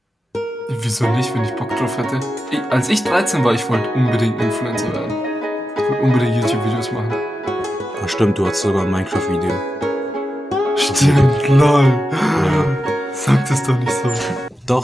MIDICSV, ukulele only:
0, 0, Header, 1, 2, 480
1, 0, Start_track
1, 0, Tempo, 675676
1, 720, Time_signature, 4, 2, 24, 8
1, 10287, End_track
2, 0, Start_track
2, 0, Title_t, "Ukulele"
2, 0, Program_c, 0, 24
2, 733, Note_on_c, 0, 70, 65
2, 735, Note_on_c, 0, 61, 67
2, 739, Note_on_c, 0, 66, 70
2, 742, Note_on_c, 0, 73, 73
2, 960, Note_off_c, 0, 70, 0
2, 968, Note_off_c, 0, 61, 0
2, 968, Note_on_c, 0, 70, 48
2, 970, Note_off_c, 0, 66, 0
2, 972, Note_off_c, 0, 73, 0
2, 979, Note_on_c, 0, 61, 46
2, 980, Note_on_c, 0, 66, 45
2, 986, Note_on_c, 0, 73, 52
2, 1200, Note_off_c, 0, 70, 0
2, 1206, Note_off_c, 0, 61, 0
2, 1207, Note_off_c, 0, 66, 0
2, 1208, Note_on_c, 0, 70, 63
2, 1210, Note_off_c, 0, 73, 0
2, 1214, Note_on_c, 0, 61, 60
2, 1216, Note_on_c, 0, 66, 72
2, 1219, Note_on_c, 0, 73, 66
2, 1435, Note_off_c, 0, 70, 0
2, 1443, Note_off_c, 0, 61, 0
2, 1444, Note_on_c, 0, 70, 49
2, 1446, Note_off_c, 0, 66, 0
2, 1450, Note_off_c, 0, 73, 0
2, 1452, Note_on_c, 0, 61, 50
2, 1455, Note_on_c, 0, 66, 52
2, 1460, Note_on_c, 0, 73, 49
2, 1796, Note_off_c, 0, 73, 0
2, 1802, Note_off_c, 0, 70, 0
2, 1804, Note_on_c, 0, 73, 44
2, 1805, Note_off_c, 0, 66, 0
2, 1807, Note_off_c, 0, 61, 0
2, 1813, Note_on_c, 0, 66, 41
2, 1824, Note_on_c, 0, 61, 40
2, 1917, Note_on_c, 0, 70, 51
2, 1919, Note_off_c, 0, 61, 0
2, 1921, Note_off_c, 0, 66, 0
2, 1923, Note_off_c, 0, 73, 0
2, 1928, Note_on_c, 0, 61, 54
2, 1930, Note_on_c, 0, 66, 52
2, 1933, Note_on_c, 0, 73, 52
2, 2158, Note_off_c, 0, 61, 0
2, 2159, Note_off_c, 0, 70, 0
2, 2166, Note_off_c, 0, 66, 0
2, 2167, Note_off_c, 0, 73, 0
2, 2167, Note_on_c, 0, 61, 70
2, 2168, Note_on_c, 0, 70, 64
2, 2173, Note_on_c, 0, 66, 63
2, 2178, Note_on_c, 0, 73, 68
2, 2277, Note_off_c, 0, 73, 0
2, 2284, Note_off_c, 0, 61, 0
2, 2285, Note_off_c, 0, 70, 0
2, 2285, Note_on_c, 0, 73, 49
2, 2287, Note_off_c, 0, 66, 0
2, 2296, Note_on_c, 0, 66, 40
2, 2303, Note_on_c, 0, 61, 38
2, 2399, Note_off_c, 0, 61, 0
2, 2403, Note_off_c, 0, 73, 0
2, 2403, Note_on_c, 0, 70, 52
2, 2405, Note_off_c, 0, 66, 0
2, 2407, Note_on_c, 0, 61, 49
2, 2414, Note_on_c, 0, 66, 54
2, 2418, Note_on_c, 0, 73, 55
2, 2509, Note_off_c, 0, 73, 0
2, 2517, Note_off_c, 0, 66, 0
2, 2517, Note_on_c, 0, 73, 40
2, 2522, Note_off_c, 0, 70, 0
2, 2524, Note_off_c, 0, 61, 0
2, 2526, Note_on_c, 0, 66, 38
2, 2537, Note_on_c, 0, 61, 36
2, 2640, Note_off_c, 0, 73, 0
2, 2642, Note_on_c, 0, 71, 67
2, 2644, Note_off_c, 0, 66, 0
2, 2645, Note_off_c, 0, 61, 0
2, 2647, Note_on_c, 0, 63, 69
2, 2651, Note_on_c, 0, 68, 73
2, 2652, Note_on_c, 0, 75, 75
2, 2869, Note_off_c, 0, 71, 0
2, 2876, Note_off_c, 0, 63, 0
2, 2878, Note_on_c, 0, 71, 45
2, 2884, Note_off_c, 0, 68, 0
2, 2885, Note_on_c, 0, 63, 56
2, 2887, Note_off_c, 0, 75, 0
2, 2893, Note_on_c, 0, 68, 45
2, 2897, Note_on_c, 0, 75, 55
2, 3106, Note_off_c, 0, 71, 0
2, 3112, Note_off_c, 0, 68, 0
2, 3114, Note_on_c, 0, 71, 64
2, 3116, Note_off_c, 0, 75, 0
2, 3121, Note_on_c, 0, 68, 70
2, 3123, Note_off_c, 0, 63, 0
2, 3125, Note_on_c, 0, 75, 70
2, 3347, Note_off_c, 0, 71, 0
2, 3356, Note_on_c, 0, 71, 52
2, 3359, Note_off_c, 0, 68, 0
2, 3360, Note_on_c, 0, 63, 52
2, 3363, Note_off_c, 0, 75, 0
2, 3367, Note_on_c, 0, 68, 53
2, 3372, Note_on_c, 0, 75, 54
2, 3716, Note_off_c, 0, 75, 0
2, 3719, Note_off_c, 0, 71, 0
2, 3721, Note_off_c, 0, 63, 0
2, 3725, Note_off_c, 0, 68, 0
2, 3725, Note_on_c, 0, 75, 46
2, 3737, Note_on_c, 0, 68, 43
2, 3740, Note_on_c, 0, 63, 36
2, 3844, Note_off_c, 0, 63, 0
2, 3844, Note_off_c, 0, 75, 0
2, 3845, Note_on_c, 0, 71, 54
2, 3849, Note_off_c, 0, 68, 0
2, 3853, Note_on_c, 0, 63, 51
2, 3857, Note_on_c, 0, 68, 54
2, 3862, Note_on_c, 0, 75, 55
2, 4083, Note_off_c, 0, 63, 0
2, 4084, Note_off_c, 0, 71, 0
2, 4089, Note_off_c, 0, 68, 0
2, 4092, Note_off_c, 0, 75, 0
2, 4092, Note_on_c, 0, 63, 71
2, 4092, Note_on_c, 0, 71, 73
2, 4097, Note_on_c, 0, 68, 81
2, 4101, Note_on_c, 0, 75, 71
2, 4196, Note_off_c, 0, 75, 0
2, 4205, Note_on_c, 0, 75, 44
2, 4207, Note_off_c, 0, 63, 0
2, 4207, Note_off_c, 0, 71, 0
2, 4208, Note_off_c, 0, 68, 0
2, 4217, Note_on_c, 0, 68, 42
2, 4223, Note_on_c, 0, 63, 37
2, 4318, Note_off_c, 0, 63, 0
2, 4323, Note_off_c, 0, 75, 0
2, 4323, Note_on_c, 0, 71, 52
2, 4324, Note_off_c, 0, 68, 0
2, 4326, Note_on_c, 0, 63, 54
2, 4333, Note_on_c, 0, 68, 57
2, 4338, Note_on_c, 0, 75, 57
2, 4437, Note_off_c, 0, 75, 0
2, 4443, Note_off_c, 0, 71, 0
2, 4444, Note_off_c, 0, 63, 0
2, 4446, Note_off_c, 0, 68, 0
2, 4446, Note_on_c, 0, 75, 47
2, 4454, Note_on_c, 0, 68, 36
2, 4457, Note_on_c, 0, 63, 32
2, 4559, Note_off_c, 0, 63, 0
2, 4560, Note_on_c, 0, 71, 62
2, 4561, Note_off_c, 0, 68, 0
2, 4562, Note_on_c, 0, 64, 67
2, 4564, Note_off_c, 0, 75, 0
2, 4570, Note_on_c, 0, 68, 70
2, 4574, Note_on_c, 0, 73, 73
2, 4794, Note_off_c, 0, 71, 0
2, 4802, Note_off_c, 0, 64, 0
2, 4802, Note_off_c, 0, 68, 0
2, 4802, Note_on_c, 0, 71, 53
2, 4808, Note_off_c, 0, 73, 0
2, 4810, Note_on_c, 0, 64, 49
2, 4810, Note_on_c, 0, 68, 51
2, 4817, Note_on_c, 0, 73, 54
2, 5033, Note_off_c, 0, 71, 0
2, 5036, Note_off_c, 0, 64, 0
2, 5041, Note_on_c, 0, 71, 62
2, 5044, Note_off_c, 0, 68, 0
2, 5045, Note_on_c, 0, 64, 67
2, 5048, Note_off_c, 0, 73, 0
2, 5053, Note_on_c, 0, 68, 72
2, 5056, Note_on_c, 0, 73, 67
2, 5272, Note_off_c, 0, 71, 0
2, 5279, Note_off_c, 0, 64, 0
2, 5280, Note_on_c, 0, 71, 47
2, 5286, Note_off_c, 0, 68, 0
2, 5288, Note_on_c, 0, 64, 48
2, 5289, Note_off_c, 0, 73, 0
2, 5294, Note_on_c, 0, 68, 54
2, 5301, Note_on_c, 0, 73, 52
2, 5634, Note_off_c, 0, 73, 0
2, 5642, Note_off_c, 0, 71, 0
2, 5642, Note_on_c, 0, 73, 50
2, 5645, Note_off_c, 0, 64, 0
2, 5645, Note_off_c, 0, 68, 0
2, 5653, Note_on_c, 0, 68, 37
2, 5661, Note_on_c, 0, 64, 38
2, 5760, Note_off_c, 0, 64, 0
2, 5762, Note_on_c, 0, 71, 55
2, 5763, Note_off_c, 0, 73, 0
2, 5765, Note_off_c, 0, 68, 0
2, 5769, Note_on_c, 0, 64, 57
2, 5773, Note_on_c, 0, 68, 54
2, 5775, Note_on_c, 0, 73, 57
2, 5991, Note_off_c, 0, 71, 0
2, 5997, Note_off_c, 0, 64, 0
2, 5999, Note_on_c, 0, 71, 64
2, 6002, Note_off_c, 0, 68, 0
2, 6004, Note_off_c, 0, 73, 0
2, 6005, Note_on_c, 0, 64, 69
2, 6011, Note_on_c, 0, 68, 66
2, 6012, Note_on_c, 0, 73, 67
2, 6113, Note_off_c, 0, 73, 0
2, 6121, Note_off_c, 0, 71, 0
2, 6121, Note_on_c, 0, 73, 51
2, 6122, Note_off_c, 0, 68, 0
2, 6124, Note_off_c, 0, 64, 0
2, 6130, Note_on_c, 0, 68, 46
2, 6138, Note_on_c, 0, 64, 44
2, 6238, Note_off_c, 0, 64, 0
2, 6239, Note_on_c, 0, 71, 53
2, 6242, Note_off_c, 0, 73, 0
2, 6243, Note_off_c, 0, 68, 0
2, 6247, Note_on_c, 0, 64, 60
2, 6252, Note_on_c, 0, 68, 55
2, 6253, Note_on_c, 0, 73, 62
2, 6350, Note_off_c, 0, 73, 0
2, 6358, Note_on_c, 0, 73, 43
2, 6359, Note_off_c, 0, 68, 0
2, 6361, Note_off_c, 0, 71, 0
2, 6365, Note_off_c, 0, 64, 0
2, 6367, Note_on_c, 0, 68, 38
2, 6373, Note_on_c, 0, 64, 37
2, 6469, Note_off_c, 0, 68, 0
2, 6475, Note_off_c, 0, 64, 0
2, 6478, Note_on_c, 0, 68, 61
2, 6481, Note_off_c, 0, 73, 0
2, 6483, Note_on_c, 0, 61, 67
2, 6484, Note_on_c, 0, 64, 75
2, 6492, Note_on_c, 0, 73, 75
2, 6710, Note_off_c, 0, 68, 0
2, 6719, Note_off_c, 0, 61, 0
2, 6719, Note_on_c, 0, 68, 52
2, 6721, Note_off_c, 0, 64, 0
2, 6728, Note_off_c, 0, 73, 0
2, 6728, Note_on_c, 0, 61, 51
2, 6729, Note_on_c, 0, 64, 53
2, 6735, Note_on_c, 0, 73, 53
2, 6958, Note_off_c, 0, 68, 0
2, 6962, Note_off_c, 0, 61, 0
2, 6964, Note_off_c, 0, 64, 0
2, 6967, Note_on_c, 0, 68, 67
2, 6969, Note_off_c, 0, 73, 0
2, 6971, Note_on_c, 0, 61, 61
2, 6973, Note_on_c, 0, 64, 62
2, 6977, Note_on_c, 0, 73, 68
2, 7194, Note_off_c, 0, 68, 0
2, 7201, Note_off_c, 0, 61, 0
2, 7203, Note_on_c, 0, 68, 44
2, 7206, Note_off_c, 0, 64, 0
2, 7209, Note_on_c, 0, 61, 48
2, 7210, Note_off_c, 0, 73, 0
2, 7214, Note_on_c, 0, 64, 47
2, 7218, Note_on_c, 0, 73, 51
2, 7557, Note_off_c, 0, 73, 0
2, 7562, Note_off_c, 0, 64, 0
2, 7563, Note_off_c, 0, 68, 0
2, 7566, Note_off_c, 0, 61, 0
2, 7566, Note_on_c, 0, 73, 47
2, 7571, Note_on_c, 0, 64, 38
2, 7579, Note_on_c, 0, 61, 40
2, 7675, Note_off_c, 0, 61, 0
2, 7682, Note_on_c, 0, 68, 52
2, 7684, Note_off_c, 0, 64, 0
2, 7684, Note_off_c, 0, 73, 0
2, 7684, Note_on_c, 0, 61, 51
2, 7692, Note_on_c, 0, 64, 56
2, 7696, Note_on_c, 0, 73, 51
2, 7913, Note_off_c, 0, 68, 0
2, 7919, Note_off_c, 0, 61, 0
2, 7920, Note_off_c, 0, 64, 0
2, 7921, Note_on_c, 0, 68, 62
2, 7924, Note_off_c, 0, 73, 0
2, 7927, Note_on_c, 0, 61, 64
2, 7928, Note_on_c, 0, 64, 71
2, 7932, Note_on_c, 0, 73, 72
2, 8030, Note_off_c, 0, 73, 0
2, 8034, Note_off_c, 0, 64, 0
2, 8038, Note_on_c, 0, 73, 43
2, 8042, Note_off_c, 0, 68, 0
2, 8043, Note_on_c, 0, 64, 41
2, 8045, Note_off_c, 0, 61, 0
2, 8053, Note_on_c, 0, 61, 38
2, 8155, Note_off_c, 0, 61, 0
2, 8159, Note_on_c, 0, 68, 48
2, 8161, Note_off_c, 0, 73, 0
2, 8163, Note_off_c, 0, 64, 0
2, 8164, Note_on_c, 0, 61, 51
2, 8171, Note_on_c, 0, 64, 53
2, 8173, Note_on_c, 0, 73, 60
2, 8269, Note_off_c, 0, 73, 0
2, 8276, Note_off_c, 0, 64, 0
2, 8278, Note_on_c, 0, 73, 41
2, 8281, Note_off_c, 0, 68, 0
2, 8283, Note_off_c, 0, 61, 0
2, 8285, Note_on_c, 0, 64, 38
2, 8291, Note_on_c, 0, 61, 32
2, 8392, Note_off_c, 0, 61, 0
2, 8397, Note_on_c, 0, 70, 68
2, 8400, Note_off_c, 0, 73, 0
2, 8401, Note_off_c, 0, 64, 0
2, 8401, Note_on_c, 0, 61, 68
2, 8404, Note_on_c, 0, 66, 68
2, 8409, Note_on_c, 0, 73, 70
2, 8627, Note_off_c, 0, 70, 0
2, 8634, Note_off_c, 0, 61, 0
2, 8635, Note_on_c, 0, 70, 47
2, 8639, Note_off_c, 0, 66, 0
2, 8642, Note_on_c, 0, 61, 49
2, 8646, Note_off_c, 0, 73, 0
2, 8648, Note_on_c, 0, 66, 54
2, 8653, Note_on_c, 0, 73, 54
2, 8866, Note_off_c, 0, 70, 0
2, 8871, Note_off_c, 0, 61, 0
2, 8874, Note_on_c, 0, 70, 57
2, 8875, Note_off_c, 0, 66, 0
2, 8878, Note_off_c, 0, 73, 0
2, 8879, Note_on_c, 0, 61, 63
2, 8883, Note_on_c, 0, 66, 72
2, 8887, Note_on_c, 0, 73, 68
2, 9110, Note_off_c, 0, 70, 0
2, 9117, Note_off_c, 0, 61, 0
2, 9118, Note_on_c, 0, 70, 48
2, 9121, Note_off_c, 0, 66, 0
2, 9125, Note_off_c, 0, 73, 0
2, 9126, Note_on_c, 0, 61, 53
2, 9130, Note_on_c, 0, 66, 49
2, 9134, Note_on_c, 0, 73, 59
2, 9476, Note_off_c, 0, 73, 0
2, 9481, Note_off_c, 0, 70, 0
2, 9484, Note_off_c, 0, 61, 0
2, 9484, Note_on_c, 0, 73, 49
2, 9486, Note_off_c, 0, 66, 0
2, 9494, Note_on_c, 0, 66, 47
2, 9500, Note_on_c, 0, 61, 34
2, 9597, Note_on_c, 0, 70, 53
2, 9600, Note_off_c, 0, 61, 0
2, 9603, Note_off_c, 0, 73, 0
2, 9604, Note_off_c, 0, 66, 0
2, 9608, Note_on_c, 0, 61, 53
2, 9613, Note_on_c, 0, 66, 55
2, 9615, Note_on_c, 0, 73, 54
2, 9838, Note_off_c, 0, 70, 0
2, 9844, Note_off_c, 0, 66, 0
2, 9845, Note_off_c, 0, 61, 0
2, 9846, Note_on_c, 0, 70, 69
2, 9849, Note_off_c, 0, 73, 0
2, 9852, Note_on_c, 0, 66, 74
2, 9853, Note_on_c, 0, 61, 75
2, 9858, Note_on_c, 0, 73, 83
2, 9958, Note_off_c, 0, 73, 0
2, 9964, Note_off_c, 0, 70, 0
2, 9966, Note_on_c, 0, 73, 45
2, 9967, Note_off_c, 0, 66, 0
2, 9968, Note_off_c, 0, 61, 0
2, 9975, Note_on_c, 0, 66, 41
2, 9982, Note_on_c, 0, 61, 39
2, 10080, Note_on_c, 0, 70, 49
2, 10082, Note_off_c, 0, 61, 0
2, 10084, Note_off_c, 0, 73, 0
2, 10089, Note_off_c, 0, 66, 0
2, 10090, Note_on_c, 0, 61, 49
2, 10096, Note_on_c, 0, 66, 55
2, 10098, Note_on_c, 0, 73, 60
2, 10195, Note_off_c, 0, 73, 0
2, 10201, Note_off_c, 0, 70, 0
2, 10203, Note_on_c, 0, 73, 42
2, 10206, Note_off_c, 0, 66, 0
2, 10207, Note_off_c, 0, 61, 0
2, 10214, Note_on_c, 0, 66, 43
2, 10217, Note_on_c, 0, 61, 36
2, 10287, Note_off_c, 0, 61, 0
2, 10287, Note_off_c, 0, 66, 0
2, 10287, Note_off_c, 0, 73, 0
2, 10287, End_track
0, 0, End_of_file